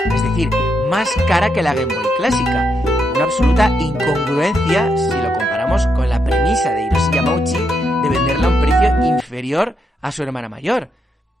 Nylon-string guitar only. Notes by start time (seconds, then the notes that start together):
0.05 A3
0.59 G4 A4 C5
1.15 E3
1.71 G4 A4 C5
2.28 B3
2.84 E4 G4 B4
3.38 B3
3.94 A4 B4 D#5
4.52 E3
5.08 E4 G4 B4
5.66 B2
6.28 E4 G4 B4
6.92 E3
7.21 B3
7.51 E4
7.82 B3
8.11 E4
8.40 B3
8.69 E4
8.97 B3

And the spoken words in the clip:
Es decir, más cara que la Game Boy clásica. Una absoluta incongruencia si lo comparamos con la premisa de Hiroshi Yamauchi de venderla a un precio inferior a su hermana mayor.